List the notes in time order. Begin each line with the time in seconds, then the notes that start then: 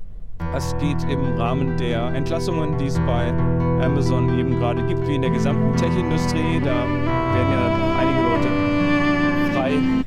0.40 E2
0.60 B2
0.81 E3
1.02 B3
1.24 G4
1.46 E4
1.67 G4
1.88 E4
2.08 G4
2.30 B3
2.51 E3
2.72 B2
2.95 E2
3.16 E3
3.38 B2
3.60 B3
3.82 G4
4.06 E4
4.28 G4
4.51 E4
4.77 G4
5.01 B3
5.26 E3 A3
5.50 B2
5.73 E2 B3
5.96 B2
6.19 G3
6.42 B3
6.63 D4 E4
6.86 B3
7.07 C2 E4
7.29 G2
7.51 G3
7.72 B3
7.93 E4
8.16 B3
8.36 A1 D4
8.58 A2
8.79 F#3
9.01 A3
9.23 C4
9.44 A3
9.66 C4
9.89 A3